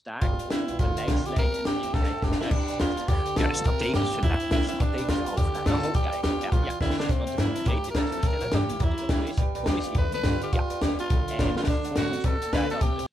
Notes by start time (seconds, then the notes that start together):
0.21 G1 G3 F4 B4 D5 G5, kick, closed hi-hat
0.39 B4 D5 G5, muted upright bass stroke, closed hi-hat
0.50 D2 G3 B3 E4 F4 B4 D5 G5, snare, closed hi-hat
0.67 B1 B3 F4 B4 D5 G5, closed hi-hat
0.79 G1 D3 F4 B4 D5 F5, kick, closed hi-hat
0.97 B4 D5 E5, muted upright bass stroke, closed hi-hat
1.07 B1 G3 B3 F4 B4 D5 G5, kick, snare, closed hi-hat
1.25 B3 F4 G4 B4 D5 G5, muted upright bass stroke, closed hi-hat
1.36 C2 C3 A#4 C5 E5 G5, kick, closed hi-hat
1.54 C5 E5 A5, closed hi-hat
1.64 G2 E3 A#3 C4 E4 G4 C5 E5 G5, snare, closed hi-hat
1.82 E2 C4 E4 C5 E5 G5, closed hi-hat
1.93 C2 G2 A4 C5 E5, kick, snare
2.03 snare
2.11 C5 E5 G5, muted upright bass stroke
2.22 F#1 E3 A#3 C4 E4 G4 C5 E5 A5, kick, snare
2.32 snare
2.39 C4 E4 C5 E5, muted upright bass stroke, snare
2.51 G1 G3 D4 B4 D5 G5, kick, crash
2.68 B1 B4 D5 G5, closed hi-hat
2.79 D2 G3 B3 F4, snare, closed hi-hat
2.97 B3 F4 B4 D5 A5, muted upright bass stroke, closed hi-hat
3.08 E2 D3 G4 B4 D5 G5, kick, closed hi-hat
3.26 B4 D5 G5, muted upright bass stroke, closed hi-hat
3.36 B1 G3 B3 F4 A4 B4 D5 F5, kick, snare, closed hi-hat
3.54 B3 F4 B4 D5 F5, muted upright bass stroke, closed hi-hat
3.65 C2 C3 A#4 C5 G5, kick, closed hi-hat
3.83 A2 C5 E5 G5, closed hi-hat
3.93 G2 E3 A#3 C4 E4 G4 C5 E5, snare, closed hi-hat
4.11 C4 E4 C5 E5 G5, muted upright bass stroke, closed hi-hat
4.22 E2 G2 E4 C5 E5 A5, kick, closed hi-hat
4.40 C5 G5, muted upright bass stroke, closed hi-hat
4.50 C2 E3 A#3 C4 E4 C5 E5 G5, kick, snare, closed hi-hat
4.69 C4 E4 C5 E5 G5, snare, closed hi-hat
4.80 G1 G3 D4 B4 D5 G5, kick, closed hi-hat
4.97 B1 B4 D5 G5, closed hi-hat
5.08 D2 G3 B3 F4 B4 D5, snare, closed hi-hat
5.26 B3 F4 B4 D5 F5, muted upright bass stroke, closed hi-hat
5.37 E2 D3 G4 B4 G5, kick, closed hi-hat
5.55 B4 D5 G5, muted upright bass stroke, closed hi-hat
5.65 G2 G3 B3 F4 A4 B4 D5 G5, kick, snare, closed hi-hat
5.83 B3 F4 B4 D5, muted upright bass stroke, closed hi-hat
5.94 G2 G3 G4 B4 D5 G5, kick, closed hi-hat
6.11 E2 B4 D5 G5, closed hi-hat
6.23 D2 G3 B3 F4 G4 B4, snare, closed hi-hat
6.40 B3 F4 B4 D5 G5, muted upright bass stroke, closed hi-hat
6.52 B1 E3 F4 B4 D5 G5, kick, closed hi-hat
6.69 B4 D5 G5, muted upright bass stroke, closed hi-hat
6.80 D2 D3 E4 B4 D5 G5, kick, snare
6.90 snare
6.98 D4 B4 D5, muted upright bass stroke, snare
7.09 C2 C3 C4 C5 E5 G5, kick, closed hi-hat
7.27 E2 C5 E5 G5, closed hi-hat
7.37 G2 E3 A#3 C4 E4 C5 E5 A#5, snare, closed hi-hat
7.54 C4 E4 C5 E5 A5, muted upright bass stroke, closed hi-hat
7.65 G2 A2 G4 C5 E5 A#5, kick, closed hi-hat
7.83 C5 E5 G5, muted upright bass stroke, closed hi-hat
7.91 E3 A#3 A#4 C5 E5 A#5
7.95 C3 C4 E4 A4, kick, snare, closed hi-hat
8.11 C4 E4 C5 E5 A5, muted upright bass stroke, closed hi-hat
8.23 C#2 C#3 C#5 E5 G5, kick, closed hi-hat
8.27 A#4
8.40 A#2 C#5 E5 F#5, closed hi-hat
8.51 G2 E3 A#3 C#4 G4 G5, snare, closed hi-hat
8.69 C#5 E5 G5, muted upright bass stroke, closed hi-hat
8.79 E2 E3 C#5 E5 A#5, kick, closed hi-hat
8.83 E4
8.97 C#5 E5 A#5, muted upright bass stroke, closed hi-hat
9.08 C#2 E3 A#3 C#4 G4 C#5 E5 G5, kick, snare, closed hi-hat
9.13 E4
9.26 C#4 G4 C#5 F#5, closed hi-hat
9.37 G1 G3 B4 D5 G5, kick, closed hi-hat
9.55 B1 B4 D5 G5, closed hi-hat
9.66 D2 G3 B3 F4 G4 G5, snare, closed hi-hat
9.83 B3 F4 B4 D5 E5, muted upright bass stroke, closed hi-hat
9.95 E2 D3 B4 D5 E5, kick, closed hi-hat
10.12 B4 D5 A5, muted upright bass stroke, closed hi-hat
10.24 G2 G3 B3 F4 B4 D5 G5, kick, snare, closed hi-hat
10.41 G4 B4 D5 G5, muted upright bass stroke, closed hi-hat
10.53 G2 G3 F4 B4 D5 G5, kick, closed hi-hat
10.70 E2 B4 D5 G5, closed hi-hat
10.81 D2 G3 B3 F4 G4 B4, snare, closed hi-hat
10.98 B3 F4 B4 D5 A5, muted upright bass stroke, closed hi-hat
11.10 B1 D3 G5, kick, closed hi-hat
11.27 B4 D5 G5, muted upright bass stroke, closed hi-hat
11.39 G1 G3 B3 F4 B4 D5 F5, kick, snare, closed hi-hat
11.56 F4 B4 D5, muted upright bass stroke, snare
11.64 D2 A4, kick, snare, closed hi-hat
11.68 D3 D4 D5 F#5
11.84 F#2 A4 D5 F#5, closed hi-hat
11.96 A2 D3 A3 C4 F#4 F#5, snare, closed hi-hat
12.12 C4 F#4 A4 D5 F#5, muted upright bass stroke, closed hi-hat
12.24 A2 B2 A4 D5 F#5, kick, closed hi-hat
12.41 A4 D5 F#5, muted upright bass stroke, closed hi-hat
12.52 D3 A3 C4 F#4 A4 B4 D5 F#5, kick, snare, closed hi-hat
12.70 C4 F#4 A4 D5 F#5, muted upright bass stroke, closed hi-hat
12.81 C2 C3 G4 C5 E5 G5, kick, closed hi-hat
12.98 A2 C5 E5 G5, closed hi-hat